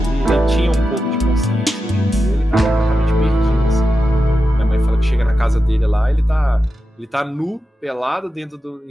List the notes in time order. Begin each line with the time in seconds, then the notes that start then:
Already playing: E1 E3 G#3 B3 D4 E4 F#4 G#4 D5
0.04 closed hi-hat
0.25 A1 G3 A3 B3 E4 G4, closed hi-hat
0.30 B4 D5
0.74 closed hi-hat
0.97 closed hi-hat
1.20 A1, closed hi-hat
1.44 A2, closed hi-hat
1.67 snare, closed hi-hat
1.89 G2, closed hi-hat
2.12 G#1, open hi-hat
2.53 A2 A3
2.58 A1 C3 E3 A3 E4 A4, kick, clap
2.62 C5 E5